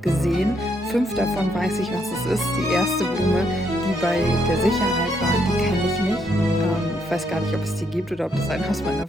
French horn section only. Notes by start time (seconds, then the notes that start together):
0.04 E3
0.33 F#3
0.57 G#3
0.83 A3
1.11 G#3
1.35 F#3
1.60 G#3
1.87 A3
2.14 B3
2.40 C#4
2.64 D#4
3.03 B3
3.17 G#3
3.41 F#3
3.68 E3
3.93 D#3
4.16 G#3
4.56 A3
4.68 B3
5.08 C#4
5.20 B3
5.33 A3
5.47 G#3
5.72 F#3
6.11 E3
6.25 E3
6.77 D#3
8.33 E3
8.58 F#3
8.84 G#3